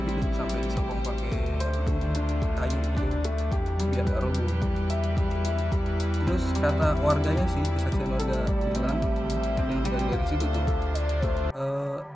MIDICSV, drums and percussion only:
0, 0, Header, 1, 2, 480
1, 0, Start_track
1, 0, Key_signature, 0, "minor"
1, 0, Tempo, 550459
1, 1151, Time_signature, 4, 2, 24, 8
1, 10032, End_track
2, 0, Start_track
2, 0, Title_t, "Drums"
2, 76, Note_on_c, 9, 42, 29
2, 164, Note_off_c, 9, 42, 0
2, 189, Note_on_c, 9, 36, 96
2, 195, Note_on_c, 9, 42, 37
2, 276, Note_off_c, 9, 36, 0
2, 282, Note_off_c, 9, 42, 0
2, 313, Note_on_c, 9, 42, 18
2, 400, Note_off_c, 9, 42, 0
2, 431, Note_on_c, 9, 42, 67
2, 518, Note_off_c, 9, 42, 0
2, 548, Note_on_c, 9, 42, 27
2, 636, Note_off_c, 9, 42, 0
2, 670, Note_on_c, 9, 36, 86
2, 670, Note_on_c, 9, 42, 38
2, 757, Note_off_c, 9, 42, 0
2, 758, Note_off_c, 9, 36, 0
2, 792, Note_on_c, 9, 42, 18
2, 880, Note_off_c, 9, 42, 0
2, 912, Note_on_c, 9, 42, 65
2, 999, Note_off_c, 9, 42, 0
2, 1032, Note_on_c, 9, 42, 29
2, 1119, Note_off_c, 9, 42, 0
2, 1148, Note_on_c, 9, 36, 97
2, 1156, Note_on_c, 9, 42, 39
2, 1235, Note_off_c, 9, 36, 0
2, 1243, Note_off_c, 9, 42, 0
2, 1276, Note_on_c, 9, 42, 19
2, 1363, Note_off_c, 9, 42, 0
2, 1398, Note_on_c, 9, 42, 70
2, 1485, Note_off_c, 9, 42, 0
2, 1513, Note_on_c, 9, 42, 29
2, 1600, Note_off_c, 9, 42, 0
2, 1627, Note_on_c, 9, 36, 92
2, 1635, Note_on_c, 9, 42, 39
2, 1714, Note_off_c, 9, 36, 0
2, 1722, Note_off_c, 9, 42, 0
2, 1756, Note_on_c, 9, 42, 20
2, 1843, Note_off_c, 9, 42, 0
2, 1873, Note_on_c, 9, 42, 62
2, 1960, Note_off_c, 9, 42, 0
2, 1995, Note_on_c, 9, 42, 30
2, 2082, Note_off_c, 9, 42, 0
2, 2108, Note_on_c, 9, 36, 98
2, 2116, Note_on_c, 9, 42, 38
2, 2195, Note_off_c, 9, 36, 0
2, 2203, Note_off_c, 9, 42, 0
2, 2238, Note_on_c, 9, 42, 20
2, 2326, Note_off_c, 9, 42, 0
2, 2356, Note_on_c, 9, 42, 71
2, 2444, Note_off_c, 9, 42, 0
2, 2474, Note_on_c, 9, 42, 29
2, 2561, Note_off_c, 9, 42, 0
2, 2586, Note_on_c, 9, 36, 94
2, 2595, Note_on_c, 9, 42, 41
2, 2673, Note_off_c, 9, 36, 0
2, 2682, Note_off_c, 9, 42, 0
2, 2715, Note_on_c, 9, 42, 20
2, 2802, Note_off_c, 9, 42, 0
2, 2829, Note_on_c, 9, 42, 69
2, 2917, Note_off_c, 9, 42, 0
2, 2951, Note_on_c, 9, 42, 31
2, 3038, Note_off_c, 9, 42, 0
2, 3066, Note_on_c, 9, 36, 99
2, 3072, Note_on_c, 9, 42, 38
2, 3153, Note_off_c, 9, 36, 0
2, 3160, Note_off_c, 9, 42, 0
2, 3193, Note_on_c, 9, 42, 20
2, 3280, Note_off_c, 9, 42, 0
2, 3310, Note_on_c, 9, 42, 72
2, 3397, Note_off_c, 9, 42, 0
2, 3428, Note_on_c, 9, 42, 31
2, 3516, Note_off_c, 9, 42, 0
2, 3546, Note_on_c, 9, 36, 96
2, 3550, Note_on_c, 9, 42, 44
2, 3633, Note_off_c, 9, 36, 0
2, 3637, Note_off_c, 9, 42, 0
2, 3671, Note_on_c, 9, 42, 18
2, 3758, Note_off_c, 9, 42, 0
2, 3789, Note_on_c, 9, 42, 66
2, 3876, Note_off_c, 9, 42, 0
2, 3910, Note_on_c, 9, 42, 31
2, 3997, Note_off_c, 9, 42, 0
2, 4025, Note_on_c, 9, 36, 108
2, 4032, Note_on_c, 9, 42, 41
2, 4113, Note_off_c, 9, 36, 0
2, 4119, Note_off_c, 9, 42, 0
2, 4154, Note_on_c, 9, 42, 20
2, 4241, Note_off_c, 9, 42, 0
2, 4271, Note_on_c, 9, 42, 71
2, 4359, Note_off_c, 9, 42, 0
2, 4392, Note_on_c, 9, 42, 30
2, 4479, Note_off_c, 9, 42, 0
2, 4506, Note_on_c, 9, 36, 92
2, 4514, Note_on_c, 9, 42, 41
2, 4593, Note_off_c, 9, 36, 0
2, 4601, Note_off_c, 9, 42, 0
2, 4632, Note_on_c, 9, 42, 20
2, 4719, Note_off_c, 9, 42, 0
2, 4750, Note_on_c, 9, 42, 75
2, 4838, Note_off_c, 9, 42, 0
2, 4870, Note_on_c, 9, 42, 30
2, 4958, Note_off_c, 9, 42, 0
2, 4986, Note_on_c, 9, 36, 98
2, 4992, Note_on_c, 9, 42, 41
2, 5073, Note_off_c, 9, 36, 0
2, 5079, Note_off_c, 9, 42, 0
2, 5110, Note_on_c, 9, 42, 18
2, 5198, Note_off_c, 9, 42, 0
2, 5231, Note_on_c, 9, 42, 68
2, 5319, Note_off_c, 9, 42, 0
2, 5353, Note_on_c, 9, 42, 31
2, 5440, Note_off_c, 9, 42, 0
2, 5467, Note_on_c, 9, 36, 99
2, 5473, Note_on_c, 9, 42, 41
2, 5554, Note_off_c, 9, 36, 0
2, 5560, Note_off_c, 9, 42, 0
2, 5593, Note_on_c, 9, 42, 20
2, 5680, Note_off_c, 9, 42, 0
2, 5713, Note_on_c, 9, 42, 67
2, 5800, Note_off_c, 9, 42, 0
2, 5836, Note_on_c, 9, 42, 30
2, 5924, Note_off_c, 9, 42, 0
2, 5949, Note_on_c, 9, 36, 106
2, 5955, Note_on_c, 9, 42, 41
2, 6036, Note_off_c, 9, 36, 0
2, 6042, Note_off_c, 9, 42, 0
2, 6076, Note_on_c, 9, 42, 19
2, 6163, Note_off_c, 9, 42, 0
2, 6193, Note_on_c, 9, 42, 70
2, 6280, Note_off_c, 9, 42, 0
2, 6311, Note_on_c, 9, 42, 32
2, 6398, Note_off_c, 9, 42, 0
2, 6428, Note_on_c, 9, 36, 95
2, 6431, Note_on_c, 9, 42, 39
2, 6515, Note_off_c, 9, 36, 0
2, 6518, Note_off_c, 9, 42, 0
2, 6551, Note_on_c, 9, 42, 21
2, 6638, Note_off_c, 9, 42, 0
2, 6669, Note_on_c, 9, 42, 74
2, 6757, Note_off_c, 9, 42, 0
2, 6790, Note_on_c, 9, 42, 30
2, 6877, Note_off_c, 9, 42, 0
2, 6907, Note_on_c, 9, 42, 38
2, 6908, Note_on_c, 9, 36, 94
2, 6994, Note_off_c, 9, 42, 0
2, 6995, Note_off_c, 9, 36, 0
2, 7027, Note_on_c, 9, 42, 19
2, 7114, Note_off_c, 9, 42, 0
2, 7147, Note_on_c, 9, 42, 65
2, 7234, Note_off_c, 9, 42, 0
2, 7267, Note_on_c, 9, 42, 29
2, 7354, Note_off_c, 9, 42, 0
2, 7388, Note_on_c, 9, 36, 95
2, 7388, Note_on_c, 9, 42, 40
2, 7475, Note_off_c, 9, 36, 0
2, 7475, Note_off_c, 9, 42, 0
2, 7510, Note_on_c, 9, 42, 19
2, 7597, Note_off_c, 9, 42, 0
2, 7628, Note_on_c, 9, 42, 67
2, 7715, Note_off_c, 9, 42, 0
2, 7749, Note_on_c, 9, 42, 30
2, 7837, Note_off_c, 9, 42, 0
2, 7868, Note_on_c, 9, 36, 98
2, 7868, Note_on_c, 9, 42, 39
2, 7955, Note_off_c, 9, 36, 0
2, 7955, Note_off_c, 9, 42, 0
2, 7989, Note_on_c, 9, 42, 19
2, 8076, Note_off_c, 9, 42, 0
2, 8108, Note_on_c, 9, 42, 70
2, 8195, Note_off_c, 9, 42, 0
2, 8227, Note_on_c, 9, 42, 29
2, 8315, Note_off_c, 9, 42, 0
2, 8348, Note_on_c, 9, 36, 97
2, 8349, Note_on_c, 9, 42, 41
2, 8435, Note_off_c, 9, 36, 0
2, 8436, Note_off_c, 9, 42, 0
2, 8473, Note_on_c, 9, 42, 19
2, 8560, Note_off_c, 9, 42, 0
2, 8591, Note_on_c, 9, 42, 70
2, 8678, Note_off_c, 9, 42, 0
2, 8712, Note_on_c, 9, 42, 29
2, 8800, Note_off_c, 9, 42, 0
2, 8827, Note_on_c, 9, 36, 93
2, 8834, Note_on_c, 9, 42, 40
2, 8914, Note_off_c, 9, 36, 0
2, 8921, Note_off_c, 9, 42, 0
2, 8953, Note_on_c, 9, 42, 18
2, 9040, Note_off_c, 9, 42, 0
2, 9072, Note_on_c, 9, 42, 65
2, 9159, Note_off_c, 9, 42, 0
2, 9195, Note_on_c, 9, 42, 29
2, 9282, Note_off_c, 9, 42, 0
2, 9306, Note_on_c, 9, 36, 84
2, 9313, Note_on_c, 9, 42, 39
2, 9393, Note_off_c, 9, 36, 0
2, 9400, Note_off_c, 9, 42, 0
2, 9434, Note_on_c, 9, 42, 18
2, 9522, Note_off_c, 9, 42, 0
2, 9552, Note_on_c, 9, 42, 64
2, 9639, Note_off_c, 9, 42, 0
2, 9673, Note_on_c, 9, 42, 29
2, 9760, Note_off_c, 9, 42, 0
2, 9788, Note_on_c, 9, 36, 105
2, 9794, Note_on_c, 9, 42, 40
2, 9875, Note_off_c, 9, 36, 0
2, 9881, Note_off_c, 9, 42, 0
2, 9912, Note_on_c, 9, 42, 19
2, 9999, Note_off_c, 9, 42, 0
2, 10032, End_track
0, 0, End_of_file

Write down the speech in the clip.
gitu sampai disokong pakai apa namanya kayu gitu biar nggak roboh banget. ya. terus kata warganya sih kesaksian warga bilang Hmm? yang tinggal di daerah situ tuh eh,